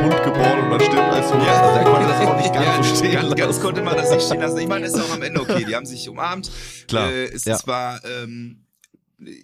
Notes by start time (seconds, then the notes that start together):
Already playing: B2 D#3 B3 D#4
0.11 C#4 E4
0.34 C#3
0.39 E3 G#3
0.44 D#4 F#4
0.79 E4 G#4
0.97 D#4 F#4
1.15 C#4 E4
1.32 E4 G#4
1.40 B2 F#3
1.45 A3 F#4
1.50 B3
1.67 F#4 A4
1.85 E4 G#4
2.08 D#4 F#4
2.27 C#4 E4
2.56 B2
2.60 D#3 A3
2.66 D#4 F#4
3.43 E2
3.61 B2
3.77 G#3
3.93 B3
4.10 E4